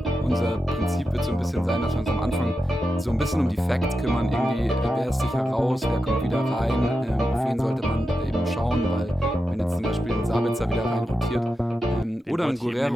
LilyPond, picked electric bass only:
\new Staff \with { instrumentName = "Picked electric bass" } { \clef bass \time 4/4 \key f \mixolydian \tempo 4 = 120 f,,16 f,,16 f,8 f,,8 f,8 f,,8 f,8 f,8 e,,8 | f,,16 f,,16 f,8 f,,8 f,8 f,,8 f,8 f,8 b,,8 | c,16 c,16 c8 c,8 c8 c,8 c8 c8 b,,8 | c,16 c,16 c8 c,8 c8 c,8 c8 c8 e,,8 |
f,,16 f,,16 f,8 f,,8 f,8 f,,8 f,8 f,8 a,,8 | bes,,16 bes,,16 bes,8 bes,,8 bes,8 bes,,8 bes,8 bes,8 b,,8 | }